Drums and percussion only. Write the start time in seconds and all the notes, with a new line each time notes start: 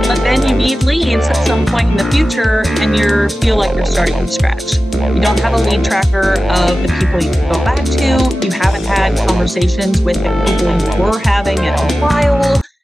0.04 maracas
0.15 snare, closed hi-hat, maracas
0.36 closed hi-hat, maracas
0.42 closed hi-hat
0.48 closed hi-hat
0.69 maracas
0.81 kick, closed hi-hat, maracas
1.02 maracas
1.13 cross-stick
1.34 closed hi-hat, maracas
1.46 snare, closed hi-hat, maracas
1.67 maracas
1.79 kick, closed hi-hat
1.99 maracas
2.12 kick, closed hi-hat, maracas
2.32 closed hi-hat, maracas
2.44 kick
2.64 maracas
2.76 snare, closed hi-hat, maracas
2.97 closed hi-hat, maracas
3.03 closed hi-hat
3.09 closed hi-hat
3.29 maracas
3.42 kick, closed hi-hat, maracas
3.62 maracas
3.75 cross-stick
3.95 closed hi-hat, maracas
4.06 snare, closed hi-hat, maracas
4.27 maracas
4.39 kick, closed hi-hat
4.60 maracas
4.72 kick, closed hi-hat, maracas
4.92 closed hi-hat, maracas
5.25 maracas
5.37 snare, closed hi-hat, maracas
5.57 closed hi-hat, maracas
5.64 closed hi-hat
5.71 closed hi-hat
5.91 maracas
6.02 kick, closed hi-hat, maracas
6.23 maracas
6.36 cross-stick, closed hi-hat
6.56 closed hi-hat, maracas
6.68 snare, closed hi-hat, maracas
6.87 maracas
7.01 kick, closed hi-hat
7.21 maracas
7.33 kick, snare, closed hi-hat, maracas
7.53 snare, closed hi-hat, maracas
7.66 kick
7.77 snare
7.86 closed hi-hat, maracas
7.98 snare, closed hi-hat, maracas
8.19 kick, snare, closed hi-hat, maracas
8.25 closed hi-hat
8.31 closed hi-hat
8.42 snare
8.51 maracas
8.63 kick, closed hi-hat, crash, maracas
8.83 maracas
8.96 cross-stick, closed hi-hat
9.17 closed hi-hat, maracas
9.28 snare, closed hi-hat, maracas
9.49 maracas
9.62 kick, closed hi-hat
9.82 maracas
9.94 kick, closed hi-hat, maracas
10.13 closed hi-hat, maracas
10.47 maracas
10.58 snare, closed hi-hat, maracas
10.80 closed hi-hat, maracas
10.86 closed hi-hat
10.92 closed hi-hat
11.13 maracas
11.24 kick, closed hi-hat, maracas
11.45 maracas
11.57 cross-stick, closed hi-hat
11.77 closed hi-hat, maracas
11.90 snare, closed hi-hat, maracas
12.10 maracas
12.22 kick, closed hi-hat
12.43 maracas
12.55 kick, closed hi-hat, maracas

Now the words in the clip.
But then you need leads at some point in the future and you feel like you're starting from scratch. You don't have a lead tracker of the people you could go back to. You haven't had conversations with the people you were having in a while.